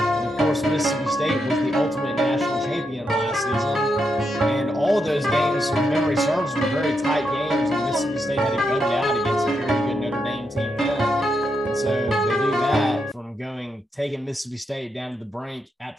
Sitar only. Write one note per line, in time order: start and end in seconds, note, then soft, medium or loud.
0.00 0.42 F4 medium
0.39 0.62 D4 medium
0.63 0.77 D4 medium
0.78 0.84 D4 medium
0.84 1.28 C#4 medium
1.08 1.29 C#5 soft
1.29 1.49 C4 medium
1.50 1.72 D4 medium
1.73 1.85 D4 medium
1.85 2.17 C#4 medium
1.97 2.18 C#5 soft
2.17 2.41 D4 medium
2.41 2.82 F4 medium
2.64 2.85 C#5 soft
3.10 3.32 A4 loud
3.32 3.53 G4 medium
3.32 3.52 C#5 soft
3.54 3.75 F4 medium
3.74 3.98 G#4 medium
3.74 3.95 C#5 soft
3.98 4.21 F4 medium
3.98 4.17 C#5 soft
4.19 4.35 C#4 medium
4.19 4.39 C#5 soft
4.35 4.41 F4 medium
4.41 5.04 D4 medium
4.87 5.06 C#5 soft
5.07 5.28 C#5 soft
5.24 5.30 G4 medium
5.32 5.72 F4 medium
5.54 5.74 C#5 soft
5.76 5.94 D4 medium
5.95 6.16 D4 medium
6.17 6.54 C#4 medium
6.39 6.60 C#5 soft
6.55 6.61 C#4 medium
6.61 6.83 C4 medium
6.83 7.04 D4 medium
7.04 7.50 C#4 medium
7.27 7.48 C#5 soft
7.50 7.73 D4 medium
7.71 8.00 F4 medium
7.94 8.15 C#5 soft
8.00 8.13 D4 medium
8.16 8.36 C#5 soft
8.38 8.57 A4 medium
8.58 8.80 G4 loud
8.80 9.02 F4 medium
9.02 9.24 G#4 medium
9.25 9.46 F4 medium
9.47 9.63 C#4 medium
9.61 9.69 F4 soft
9.68 10.30 D4 medium
10.14 10.34 C#5 soft
10.57 10.77 C#5 soft
10.79 10.99 C#4 medium
10.99 11.20 F4 medium
11.22 11.83 G#4 medium
11.45 11.64 C#5 soft
11.66 11.86 C#5 soft
11.89 12.08 C#5 soft
12.11 12.29 G#4 loud
12.30 12.52 G4 medium
12.52 12.75 F4 medium
12.74 12.94 D4 medium
12.97 13.12 C#5 soft